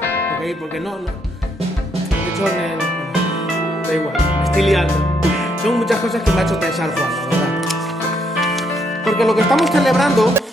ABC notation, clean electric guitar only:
X:1
M:6/8
L:1/8
Q:3/8=58
K:Am
V:1 name="Clean electric guitar"
c4- c z | z e d c e2 | f4 z2 | z e d3 c |
d2 e f2 z |]